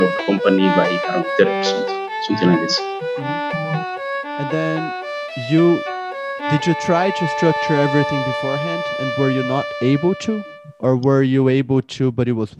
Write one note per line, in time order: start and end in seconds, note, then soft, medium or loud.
0.00 0.18 C#5 medium
0.20 0.40 E4 medium
0.40 0.60 B4 medium
0.61 0.81 D4 medium
0.84 1.04 D5 medium
1.04 1.24 F#4 medium
1.25 1.44 C#5 medium
1.44 1.65 G3 medium
1.66 1.87 B4 medium
1.88 2.09 G4 soft
2.10 2.31 A4 medium
2.31 2.53 A3 medium
2.53 2.77 C#5 soft
2.78 3.01 G4 soft
3.02 3.25 B4 soft
3.23 3.48 D4 medium
3.50 3.75 D5 soft
3.74 4.00 F#4 soft
3.99 4.25 C#5 soft
4.26 4.51 D4 soft
4.50 4.78 C#5 soft
4.77 5.04 F#4 soft
5.04 5.31 D5 soft
5.31 5.59 E5 medium
5.58 5.88 D5 soft
5.86 6.16 F#4 soft
6.14 6.43 C#5 soft
6.41 6.65 D4 medium
6.64 8.80 A4 soft
6.64 10.49 D5 medium